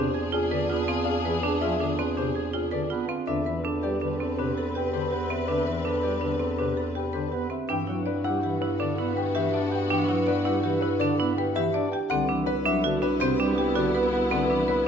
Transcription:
Already playing: bass clarinet E2, marimba D4, string section D4 G#4, grand piano C5
0.14 marimba G#4, french horn G#4
0.32 marimba F4, french horn G#4, grand piano G#4
0.51 pipe organ D3, french horn G#4, marimba B4, grand piano D5
0.69 pipe organ B3, marimba F4, french horn G#4
0.88 marimba C4, french horn G#4, grand piano F5
1.05 french horn G#4, grand piano F5
1.25 pipe organ E3, french horn G#4, marimba B4
1.43 marimba D4, french horn G#4, grand piano B4
1.61 pipe organ F3, marimba F4, french horn G#4, grand piano E5
1.80 pipe organ D3, marimba D4, french horn G#4
1.98 marimba C4, french horn G#4, grand piano B4
2.17 pipe organ C3, marimba D4, french horn G#4, grand piano C5
2.35 french horn G#4, marimba G#4
2.53 marimba F4, grand piano G#4, french horn G#4
2.71 pipe organ D3, french horn G#4, marimba B4, grand piano D5
2.90 pipe organ B3, marimba F4, french horn G#4
3.09 marimba C4, grand piano F5
3.27 bass clarinet E2, pipe organ D3, string section C4 B4, marimba D4, french horn B4, grand piano E5
3.46 pipe organ E3, marimba B4, french horn B4
3.63 marimba D4, grand piano A4, french horn B4
3.83 pipe organ G3, marimba G4, french horn B4, grand piano D5
4.01 pipe organ D3, marimba D4, french horn B4
4.18 marimba C4, grand piano A4, french horn B4
4.37 pipe organ C3, marimba D4, french horn B4, grand piano B4
4.55 marimba A4, french horn B4
4.75 marimba G4, grand piano G4, french horn B4
4.93 pipe organ D3, french horn B4, marimba B4, grand piano C5
5.12 pipe organ B3, marimba G4, french horn B4
5.30 marimba C4, french horn B4, grand piano E5
5.47 pipe organ D3, marimba D4, french horn B4, grand piano E5
5.65 pipe organ E3, french horn B4, marimba B4
5.83 marimba D4, grand piano A4, french horn B4
6.02 pipe organ G3, marimba G4, french horn B4, grand piano D5
6.21 pipe organ D3, marimba D4, french horn B4
6.39 marimba C4, grand piano A4, french horn B4
6.58 pipe organ C3, marimba D4, french horn B4, grand piano B4
6.77 marimba A4, french horn B4
6.95 marimba G4, grand piano G4, french horn B4
7.13 pipe organ D3, marimba B4, french horn B4, grand piano C5
7.32 pipe organ B3, marimba G4, french horn B4
7.50 marimba C4, grand piano E5
7.69 bass clarinet G2, pipe organ E3, string section B3 F#4, marimba D4, french horn B4, grand piano G5
7.87 pipe organ F#3, marimba E4
8.06 grand piano B4, marimba D5
8.24 pipe organ G3, marimba E4, grand piano F#5
8.43 pipe organ E3, marimba G4
8.61 marimba E4, grand piano B4
8.79 pipe organ D3, marimba D4, grand piano D5
8.98 pipe organ B3, marimba E4
9.17 grand piano G4, marimba B4
9.35 pipe organ E3, marimba G4, grand piano E5
9.54 pipe organ D4, marimba D5
9.72 marimba G4, grand piano G5
9.90 pipe organ E3, marimba D4, grand piano G5
10.08 pipe organ F#3, marimba E4
10.27 grand piano B4, marimba D5
10.45 pipe organ G3, marimba E4, grand piano F#5
10.63 pipe organ E3, marimba G4
10.81 marimba E4, grand piano B4
11.00 pipe organ D3, marimba D4, grand piano D5
11.19 pipe organ B3, marimba E4
11.37 grand piano G4, marimba B4
11.55 pipe organ E3, marimba G4, grand piano E5
11.74 pipe organ D4, marimba D5
11.92 marimba G4, grand piano G5
12.10 bass clarinet C2, pipe organ D3, string section B3 E4, marimba C4, french horn B4, grand piano F#5
12.29 pipe organ E3, marimba D4
12.46 grand piano B4, marimba B4
12.66 pipe organ F#3, marimba D4, grand piano E5
12.84 pipe organ D3, marimba F#4
13.02 marimba D4, grand piano B4
13.20 pipe organ C3, marimba C4, grand piano C5
13.39 pipe organ G3, marimba D4
13.58 grand piano G4, marimba G4
13.75 pipe organ D3, marimba F#4, grand piano D5
13.95 pipe organ B3, marimba B4
14.13 marimba F#4, grand piano F#5
14.31 pipe organ D3, marimba C4, grand piano F#5
14.49 pipe organ E3, marimba D4
14.68 marimba B4, grand piano B4

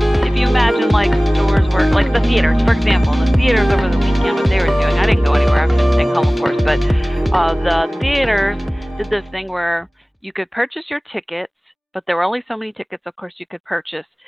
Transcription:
Already playing: sub bass G#1, string section G#3 C4 G5, synth texture D#4 D6, tine electric piano F4
0.01 alto saxophone G#4, open hi-hat
0.14 kick, cross-stick, closed hi-hat
0.23 cross-stick
0.37 closed hi-hat
0.46 tine electric piano G#4, open hi-hat
0.60 closed hi-hat
0.68 alto saxophone A#4
0.78 tine electric piano D#4, alto saxophone A#4
0.82 closed hi-hat
0.90 sub bass G#1, kick, open hi-hat
1.04 alto saxophone F4, closed hi-hat
1.13 cross-stick
1.26 closed hi-hat
1.35 open hi-hat
1.48 closed hi-hat
1.57 sub bass G#1, kick
1.71 closed hi-hat
1.79 alto saxophone D#4, open hi-hat
1.92 kick, cross-stick, closed hi-hat
2.01 cross-stick
2.15 cross-stick, closed hi-hat
2.23 tine electric piano A#3, open hi-hat
2.37 closed hi-hat
2.45 sub bass G#1
2.59 closed hi-hat
2.68 sub bass A#1, kick, open hi-hat
2.82 closed hi-hat
2.90 cross-stick
3.03 kick, closed hi-hat
3.10 tine electric piano C4, open hi-hat
3.26 closed hi-hat
3.34 sub bass G1, string section G3 F4 A#4, kick
3.48 closed hi-hat
3.56 alto saxophone G4, open hi-hat
3.70 kick, cross-stick, closed hi-hat
3.79 cross-stick
3.92 closed hi-hat
4.01 open hi-hat
4.15 closed hi-hat
4.23 alto saxophone A#4
4.32 tine electric piano G4
4.37 tine electric piano A#4, alto saxophone A#4, closed hi-hat
4.42 sub bass G1, tine electric piano C5, kick
4.46 open hi-hat
4.60 closed hi-hat
4.68 alto saxophone D5, cross-stick
4.82 closed hi-hat
4.90 tine electric piano F4, open hi-hat
4.97 tine electric piano A#4
5.04 closed hi-hat
5.12 sub bass C2, string section C3 A#3 D5, kick
5.26 closed hi-hat
5.33 alto saxophone D5, cross-stick, open hi-hat
5.47 kick, cross-stick, closed hi-hat
5.56 cross-stick
5.70 cross-stick, closed hi-hat
5.78 alto saxophone D5, open hi-hat
5.83 tine electric piano F4
5.92 closed hi-hat
6.15 closed hi-hat
6.23 kick, open hi-hat
6.37 closed hi-hat
6.46 cross-stick
6.59 kick, closed hi-hat
6.68 sub bass G1, open hi-hat
6.81 closed hi-hat
6.90 sub bass F1, string section D#3 F3 G#3 G5, synth texture D4 D5, kick
7.04 closed hi-hat
7.18 tine electric piano D#4
7.22 tine electric piano G4, kick, closed hi-hat
7.27 tine electric piano G#4
7.35 cross-stick
7.49 closed hi-hat
7.71 closed hi-hat
7.93 closed hi-hat
8.01 sub bass F1, kick
8.15 closed hi-hat
8.24 cross-stick
8.38 tine electric piano C4, closed hi-hat
8.60 closed hi-hat
8.68 sub bass F1, kick
8.82 closed hi-hat
9.04 closed hi-hat
9.13 cross-stick
9.26 closed hi-hat
9.48 closed hi-hat
9.57 sub bass F1
9.70 closed hi-hat
9.79 sub bass G1, kick
9.93 closed hi-hat
10.01 cross-stick
10.15 kick, closed hi-hat
10.37 closed hi-hat

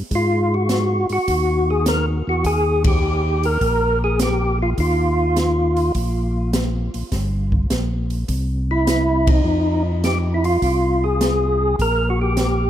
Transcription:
0.11 tonewheel organ G#2, kick, open hi-hat
0.15 tonewheel organ F4
0.54 tonewheel organ F#4
0.69 snare, closed hi-hat
1.09 tonewheel organ G#2 F#4, open hi-hat
1.28 tonewheel organ D#2, kick, open hi-hat
1.70 tonewheel organ G#4
1.86 tonewheel organ A#4, snare, closed hi-hat
2.27 tonewheel organ E2 F#4
2.44 tonewheel organ D#2 G#4, kick, open hi-hat
2.84 tonewheel organ G4, kick, ride
3.43 tonewheel organ A#4, open hi-hat
3.61 tonewheel organ A#1, kick, open hi-hat
4.04 tonewheel organ G#4
4.19 tonewheel organ G4, snare, closed hi-hat
4.62 tonewheel organ F4
4.78 tonewheel organ D#2 F4, kick, open hi-hat
5.36 snare, closed hi-hat
5.77 open hi-hat
5.95 tonewheel organ A#1, kick, open hi-hat
6.53 snare, closed hi-hat
6.94 tonewheel organ A#1, open hi-hat
7.12 tonewheel organ G1, kick, snare, open hi-hat
7.52 kick
7.70 tonewheel organ A#1, snare, closed hi-hat
8.10 open hi-hat
8.28 tonewheel organ C2, kick, open hi-hat
8.71 tonewheel organ E4
8.87 snare, closed hi-hat
9.27 tonewheel organ D#4, kick, ride
9.44 tonewheel organ F2
10.04 tonewheel organ G4, snare, closed hi-hat
10.34 tonewheel organ E4
10.44 tonewheel organ F4, open hi-hat
10.62 tonewheel organ C2, kick, open hi-hat
11.04 tonewheel organ G#4
11.21 snare, closed hi-hat
11.79 tonewheel organ A#1 A#4, kick, open hi-hat
12.10 tonewheel organ F#4
12.21 tonewheel organ G4
12.37 snare, closed hi-hat

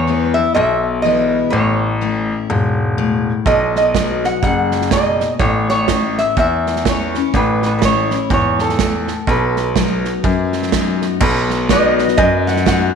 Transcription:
Already playing: grand piano E2, steel-string acoustic guitar E2, resonator guitar played with a steel bar C#5
0.07 steel-string acoustic guitar E3 G#3 B3 E4
0.34 steel-string acoustic guitar E4, resonator guitar played with a steel bar E5
0.38 steel-string acoustic guitar B3
0.54 grand piano B1, steel-string acoustic guitar B2, resonator guitar played with a steel bar E5
1.02 steel-string acoustic guitar E3 G#3 B3 E4, resonator guitar played with a steel bar D#5
1.50 grand piano A1, steel-string acoustic guitar A2, resonator guitar played with a steel bar C#5
2.01 steel-string acoustic guitar E3 A3 C#4 E4
2.50 grand piano E1, steel-string acoustic guitar G#2
2.98 steel-string acoustic guitar A2
3.46 grand piano B1, steel-string acoustic guitar B2, resonator guitar played with a steel bar D#5, kick, snare
3.76 resonator guitar played with a steel bar D#5, snare
3.95 steel-string acoustic guitar F#3 B3 D#4 F#4, kick, snare, hi-hat pedal
4.24 resonator guitar played with a steel bar F#5, snare
4.42 grand piano F#1, steel-string acoustic guitar F#2, resonator guitar played with a steel bar F#5, kick, snare
4.71 snare
4.81 snare
4.91 steel-string acoustic guitar B2, resonator guitar played with a steel bar D#5, kick, snare, hi-hat pedal
5.21 snare
5.39 grand piano A1, steel-string acoustic guitar A2, resonator guitar played with a steel bar C#5, kick, snare
5.70 resonator guitar played with a steel bar C#5, snare
5.88 steel-string acoustic guitar E3 A3 C#4 E4, kick, snare, hi-hat pedal
6.18 resonator guitar played with a steel bar E5, snare
6.37 steel-string acoustic guitar E2, grand piano E2, resonator guitar played with a steel bar E5, kick, snare
6.67 snare
6.76 snare
6.85 steel-string acoustic guitar E3 A3 C#4 E4, resonator guitar played with a steel bar C#5, kick, snare, hi-hat pedal
7.15 steel-string acoustic guitar C#4 E4, snare
7.34 grand piano A1, steel-string acoustic guitar A2, resonator guitar played with a steel bar B4, kick, snare
7.62 resonator guitar played with a steel bar B4, snare
7.79 resonator guitar played with a steel bar B4, kick, snare, hi-hat pedal
7.83 steel-string acoustic guitar E3 A3 C#4 E4, resonator guitar played with a steel bar C#5
8.11 steel-string acoustic guitar C#4 E4, snare
8.30 grand piano E2, steel-string acoustic guitar G#2, resonator guitar played with a steel bar C#5, kick, snare
8.59 resonator guitar played with a steel bar A4, snare
8.69 snare
8.79 steel-string acoustic guitar A2, kick, snare, hi-hat pedal
9.08 snare
9.27 grand piano B1, steel-string acoustic guitar B2, resonator guitar played with a steel bar B4, kick, snare
9.57 snare
9.76 steel-string acoustic guitar F#3 B3 D#4 F#4, kick, snare, hi-hat pedal
10.05 snare
10.23 steel-string acoustic guitar F#2, grand piano F#2, kick, snare
10.53 snare
10.63 snare
10.72 steel-string acoustic guitar F#3 B3 D#4 F#4, kick, snare, hi-hat pedal
11.02 snare
11.20 grand piano B1, steel-string acoustic guitar B2, resonator guitar played with a steel bar B4, kick, snare, crash
11.50 snare
11.69 steel-string acoustic guitar F#3 B3 D#4 F#4, pedal steel guitar B4 D#5, resonator guitar played with a steel bar D#5, kick, snare, hi-hat pedal
11.73 pedal steel guitar F#5
11.99 snare
12.08 snare
12.17 grand piano F#2, steel-string acoustic guitar F#2, resonator guitar played with a steel bar D#5, kick, snare
12.47 resonator guitar played with a steel bar F#5, snare
12.56 snare
12.66 steel-string acoustic guitar F#3 B3 D#4 F#4, resonator guitar played with a steel bar F#5, kick, snare, hi-hat pedal

